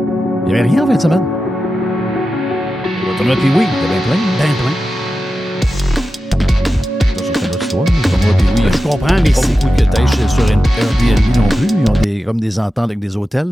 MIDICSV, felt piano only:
0, 0, Header, 1, 2, 480
1, 0, Start_track
1, 0, Key_signature, 3, "minor"
1, 0, Tempo, 346821
1, 100, Time_signature, 4, 2, 24, 8
1, 16666, End_track
2, 0, Start_track
2, 0, Title_t, "Felt piano"
2, 0, Program_c, 0, 0
2, 99, Note_on_c, 0, 54, 76
2, 189, Note_off_c, 0, 54, 0
2, 339, Note_on_c, 0, 54, 75
2, 488, Note_off_c, 0, 54, 0
2, 579, Note_on_c, 0, 54, 70
2, 728, Note_off_c, 0, 54, 0
2, 818, Note_on_c, 0, 54, 75
2, 908, Note_off_c, 0, 54, 0
2, 1059, Note_on_c, 0, 66, 83
2, 1149, Note_off_c, 0, 66, 0
2, 1300, Note_on_c, 0, 61, 72
2, 1448, Note_off_c, 0, 61, 0
2, 1540, Note_on_c, 0, 66, 74
2, 1629, Note_off_c, 0, 66, 0
2, 2019, Note_on_c, 0, 54, 76
2, 2109, Note_off_c, 0, 54, 0
2, 2260, Note_on_c, 0, 54, 76
2, 2408, Note_off_c, 0, 54, 0
2, 2500, Note_on_c, 0, 54, 71
2, 2648, Note_off_c, 0, 54, 0
2, 2738, Note_on_c, 0, 54, 75
2, 2828, Note_off_c, 0, 54, 0
2, 2978, Note_on_c, 0, 66, 81
2, 3068, Note_off_c, 0, 66, 0
2, 3219, Note_on_c, 0, 61, 71
2, 3368, Note_off_c, 0, 61, 0
2, 3458, Note_on_c, 0, 66, 75
2, 3548, Note_off_c, 0, 66, 0
2, 3938, Note_on_c, 0, 54, 78
2, 4028, Note_off_c, 0, 54, 0
2, 4179, Note_on_c, 0, 54, 74
2, 4328, Note_off_c, 0, 54, 0
2, 4419, Note_on_c, 0, 54, 73
2, 4568, Note_off_c, 0, 54, 0
2, 4659, Note_on_c, 0, 54, 74
2, 4749, Note_off_c, 0, 54, 0
2, 4899, Note_on_c, 0, 66, 83
2, 4988, Note_off_c, 0, 66, 0
2, 5139, Note_on_c, 0, 61, 72
2, 5288, Note_off_c, 0, 61, 0
2, 5380, Note_on_c, 0, 66, 73
2, 5469, Note_off_c, 0, 66, 0
2, 16666, End_track
0, 0, End_of_file